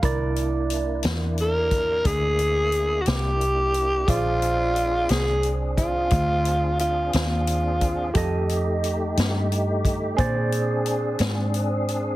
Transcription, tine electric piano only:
\new Staff \with { instrumentName = "Tine electric piano" } { \time 12/8 \key bes \major \tempo 4. = 59 <e' bes' d''>1. | <aes' c'' d''>1. | <g' a' ees''>2. <aes' c'' d''>2. | }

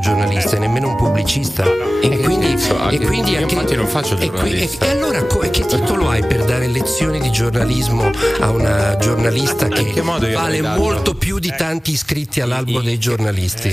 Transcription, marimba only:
\new Staff \with { instrumentName = "Marimba" } { \time 4/4 \key bes \phrygian \tempo 4 = 151 r1 | ges'8 ees'4 ees'8 des'8 ces'8 ees'4 | ees'4 ges'4 r2 | bes'8 aes'4 ges'8 f'8 ees'8 f'8 g'8~ |
g'4 g'4 r2 | ees'8 g'4 bes'4 aes'8 g'8 f'8~ | f'4. r2 r8 | }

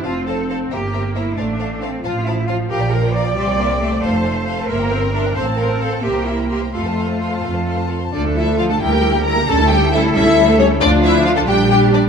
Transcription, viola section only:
\new Staff \with { instrumentName = "Viola section" } { \time 6/8 \key f \major \tempo 4. = 90 c'4. bes4. | a4. f4.~ | f4. g8 bes8 a8~ | a4. bes8 c'8 d'8 |
c'4. bes4. | a2~ a16 r8. | \key d \minor <f f'>16 <a d'>16 <f f'>16 <a d'>16 <f f'>16 <a d'>16 <g e'>16 <bes g'>16 <g e'>16 <bes g'>16 <g e'>16 <bes g'>16 | <g cis'>16 <a e'>16 <g cis'>16 <a e'>16 <g cis'>16 <a e'>16 <g cis'>16 <a e'>16 <g cis'>16 <a e'>16 <g cis'>16 <a e'>16 |
<f d'>4. <g d'>4. | }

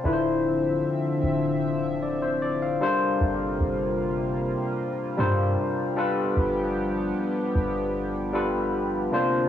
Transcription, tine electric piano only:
\new Staff \with { instrumentName = "Tine electric piano" } { \time 4/4 \key g \dorian \tempo 4 = 76 << { r2 r8 d''16 c''16 d''16 f''8 r16 | r1 | r1 | } \\ { <d d' e' f' b' c''>2 r4. <g d' f' a' bes' c''>8~ | <g d' f' a' bes' c''>4. r4 <g d' f' a' bes' c''>4 <g d' f' a' b'>8~ | <g d' f' a' b'>4. r4 <g d' f' a' b'>4 <c bes d' f' c''>8 | } >> }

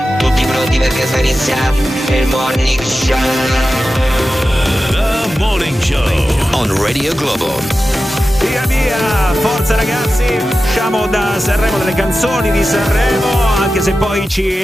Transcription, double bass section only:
\new Staff \with { instrumentName = "Double bass section" } { \clef bass \time 6/8 \key d \minor \tempo 4. = 43 g,,4. g,,4. | a,,4. a,,4. | d,4. d,4. | \key d \major d,2. |
cis,2. | }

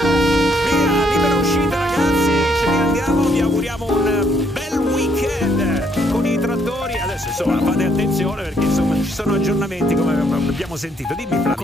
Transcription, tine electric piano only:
\new Staff \with { instrumentName = "Tine electric piano" } { \time 7/8 \key aes \major \tempo 4 = 109 << { r2. r8 | r2. r8 | r4 g'16 aes'16 bes'16 c''16 bes'16 aes'16 bes'16 ces''16 c''16 des''16 | ees''16 e''16 ees''16 d''16 des''16 c''16 des''16 f''16 bes''16 g''16 aes''16 c''16 f''16 g''16~ |
g''2~ g''16 r4 r16 | r2 r8 aes''16 c''16 f''16 aes''16 | } \\ { <f des' ees' bes'>8. r8 <f des' ees' aes'>8 r16 <f des' ees' bes'>4 r8 | <f des' ees' aes'>8. r8 <f des' ees' f'>8 r16 <f des' ees' f'>4 r8 | <c' ees' g' aes'>4 r8 <c' ees' g' aes'>8. r8 <g c' ees' f'>8. | r16 <f bes des' aes'>4~ <f bes des' aes'>16 r4. <f bes des' ees'>16 <f bes des' ees'>16 |
<ees aes c' g'>4 r8 <ees aes c' g'>8. r8 <ees aes c' g'>8. | r16 <f bes des' aes'>4~ <f bes des' aes'>16 r4. <f bes des' g'>16 <f bes des' aes'>16 | } >> }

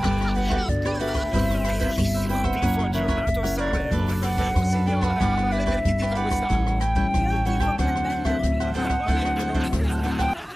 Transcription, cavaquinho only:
\new Staff \with { instrumentName = "Cavaquinho" } { \time 4/4 \key g \major \tempo 4 = 93 <g' b' d''>8 <fis' g' b' d''>16 <fis' g' b' d''>16 r16 <g' b' d''>16 <fis' g' b' d''>16 <g' b' d''>16 <e' b' c'' e''>8 <e' b' c'' e''>16 <e' b' c'' e''>16 r16 <b' c'' e''>16 <e' b' c'' e''>16 <b' c'' e''>16 | <e' ais' cis'' fis''>8 <e' ais' cis'' fis''>16 <e' ais' cis'' fis''>16 r16 <ais' cis'' fis''>16 <e' ais' cis'' fis''>16 <ais' cis'' fis''>16 <d' a' b' d''>8 <d' a' b' d''>16 <d' a' b' d''>16 r16 <a' b' d''>16 <d' a' b' d''>16 <a' b' d''>16 | <e' g' b' d''>8 <e' g' b' d''>16 <e' g' b' d''>16 r16 <g' b' d''>16 <e' g' b' d''>16 <g' b' d''>16 <e' a' cis''>8 <e' a' cis'' g''>16 <e' a' cis'' g''>16 r16 <a' cis'' g''>16 <e' a' cis'' g''>16 <a' cis'' g''>16 | <d' a' c'' fis''>8 <d' a' c'' fis''>16 <d' a' c'' fis''>16 r16 <a' c'' fis''>16 <d' a' c'' fis''>16 <a' c'' fis''>16 <d' a' c'' fis''>8 <d' a' c'' fis''>16 <d' a' c'' fis''>16 r16 <a' c'' fis''>16 <d' a' c'' fis''>16 <a' c'' fis''>16 | }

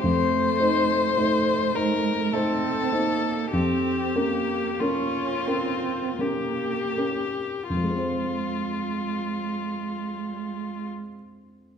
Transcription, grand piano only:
\new Staff \with { instrumentName = "Grand piano" } { \time 3/4 \key f \minor \tempo 4 = 44 f,8 <ees' c''>8 <a ees' c''>8 <ees' c''>8 <a ees' c''>8 <ees' c''>8 | f,8 <des' bes'>8 <bes des' bes'>8 <des' bes'>8 <bes des' bes'>8 <des' bes'>8 | <f, f aes c' c''>2. | }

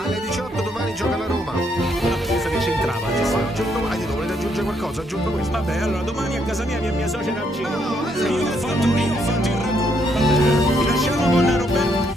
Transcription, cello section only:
\new Staff \with { instrumentName = "Cello section" } { \time 2/4 \key d \minor \tempo 4 = 119 a'4 d'8 e'8~ | e'4 f'4 | bes'2 | gis'4 e'4 |
f'4. r8 | f8 g8 a8. bes16 | cis'8 a8 f4 | bes8 c'8 d'8. e'16 |
fis'8 d'8 bes4 | \key f \major f8 g8 a8. bes16 | a8 bes8 c'8. d'16 | f8 g8 a8. g16 | }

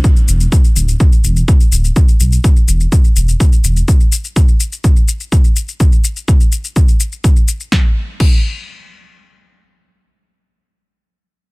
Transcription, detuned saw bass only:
\new Staff \with { instrumentName = "Detuned saw bass" } { \clef bass \time 4/4 \key e \minor \tempo 4 = 125 r8 e,,8 r8 d,,8 r8 e,,8 r8 d,,8 | r8 b,,8 r8 e,,8 r8 e,,8 r8 e,,8 | r1 | r1 |
r1 | r1 | }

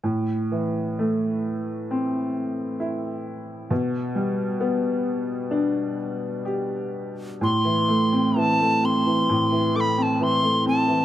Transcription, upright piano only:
\new Staff \with { instrumentName = "Upright piano" } { \time 4/4 \key a \minor \tempo 4 = 65 a,8 e8 a4 c'4 e'4 | b,8 g8 b4 d'4 g'4 | a,16 e16 a16 c'16 e16 a16 c'16 e16 a,16 e16 a16 c'16 e16 a16 c'16 e16 | }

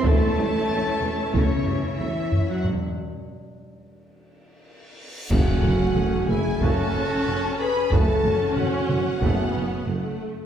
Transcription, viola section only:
\new Staff \with { instrumentName = "Viola section" } { \time 4/4 \key a \dorian \tempo 4 = 92 << { e'1 | r1 | \key fis \minor a2 cis'2 | a8 cis'4. b4 a4 | } \\ { a8 g8 a8 e8 a8 g8 a8 r8 | r1 | r1 | r1 | } >> }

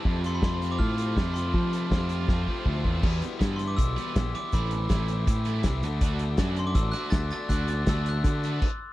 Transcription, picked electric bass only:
\new Staff \with { instrumentName = "Picked electric bass" } { \clef bass \time 4/4 \key e \minor \tempo 4 = 161 f,4 f,4 a,4 f,4 | f4 f,4 f,8 r8 d,8 e,8 | e,8 r8 g,4 b,,8 r8 ais,,8 r8 | a,,4 a,,4 a,4 c,8 d,8~ |
d,4 fis,4 a,,8 r8 d,8 r8 | d,4 d,4 d4 r4 | }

